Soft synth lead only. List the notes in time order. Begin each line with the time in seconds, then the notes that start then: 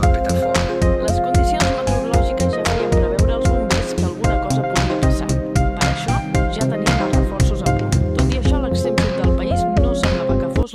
0.03 C5
1.09 F5
1.61 C5
2.14 C5
2.67 A#4
3.19 C5
8.45 C5
9.51 F5
9.77 C#5
10.03 C5
10.56 C5